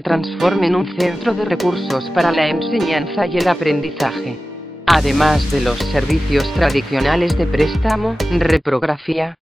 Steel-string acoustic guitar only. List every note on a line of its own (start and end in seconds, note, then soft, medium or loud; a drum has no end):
0.40 0.54 D4 medium
0.40 0.54 G4 medium
0.40 0.55 A#4 medium
1.00 1.14 D4 medium
1.00 1.14 G4 medium
1.00 1.14 A#4 medium
1.15 muted steel-string acoustic guitar stroke soft
1.60 1.74 D4 medium
1.60 1.74 G4 medium
1.60 1.75 A#4 medium
2.05 muted steel-string acoustic guitar stroke soft
2.20 2.34 D4 medium
2.20 2.34 G4 medium
2.20 2.35 A#4 medium
2.80 2.94 D4 medium
2.80 2.94 G4 medium
2.80 2.95 A#4 medium
3.40 3.54 D4 medium
3.40 3.54 G4 medium
3.40 3.54 A#4 medium
3.55 muted steel-string acoustic guitar stroke soft
4.00 4.14 D4 medium
4.00 4.14 G4 medium
4.00 4.15 A#4 medium
5.20 5.34 D4 medium
5.20 5.34 G4 medium
5.20 5.35 A#4 medium
5.80 5.94 D4 medium
5.80 5.94 G4 medium
5.80 5.94 A#4 medium
5.95 muted steel-string acoustic guitar stroke soft
6.40 6.54 D4 medium
6.40 6.54 G4 medium
6.40 6.55 A#4 medium
6.85 muted steel-string acoustic guitar stroke soft
7.00 7.14 D4 medium
7.00 7.14 G4 medium
7.00 7.15 A#4 medium
7.60 7.74 D4 medium
7.60 7.74 G4 medium
7.60 7.75 A#4 medium
8.20 8.34 D4 medium
8.20 8.34 G4 loud
8.20 8.33 A#4 loud
8.35 muted steel-string acoustic guitar stroke soft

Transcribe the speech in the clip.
transforme en un centro de recursos para la enseñanza y el aprendizaje. Además de los servicios tradicionales de préstamo, reprografía,